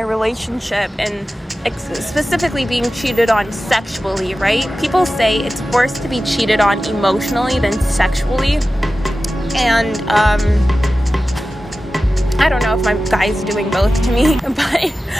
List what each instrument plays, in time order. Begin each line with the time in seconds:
0.69 ambient pad A3, synth texture C#4 C#5
0.87 ambient pad E4
0.99 ambient pad C#5
1.06 shaker
1.10 ambient pad B4
1.28 shaker
1.50 shaker
1.95 shaker
2.17 shaker
2.39 shaker
2.84 shaker
3.06 shaker
3.28 shaker
3.72 shaker
3.95 shaker
4.17 shaker
4.26 ambient pad C#4
4.45 ambient pad G#4
4.61 shaker
4.79 ambient pad D#5
4.84 shaker
5.05 ambient pad E5, shaker
5.50 shaker
5.72 shaker
5.95 shaker
6.39 shaker
6.61 shaker
6.83 shaker
7.27 shaker
7.50 shaker
7.72 shaker
7.81 808-style bass E1, ambient pad E4
7.89 ambient pad B4
7.95 ambient pad F#5
8.16 shaker
8.31 ambient pad G#5
8.38 cross-stick, shaker
8.47 808-style bass E1
8.61 shaker
8.83 cross-stick
9.05 cross-stick, shaker
9.28 shaker
9.50 shaker
9.94 shaker
10.16 cross-stick, shaker
10.25 808-style bass E1
10.39 shaker
10.47 808-style bass B1
10.69 cross-stick
10.84 cross-stick, shaker
11.06 shaker
11.14 cross-stick
11.28 shaker
11.36 ambient pad F#4, riser
11.54 ambient pad C#5 A5
11.72 shaker
11.94 cross-stick, shaker
12.03 808-style bass F#1
12.17 shaker
12.39 cross-stick
12.61 cross-stick, shaker
12.83 shaker
13.06 shaker
13.50 shaker
13.72 cross-stick, shaker
13.81 808-style bass F#1
13.95 shaker
14.03 shaker
14.25 cross-stick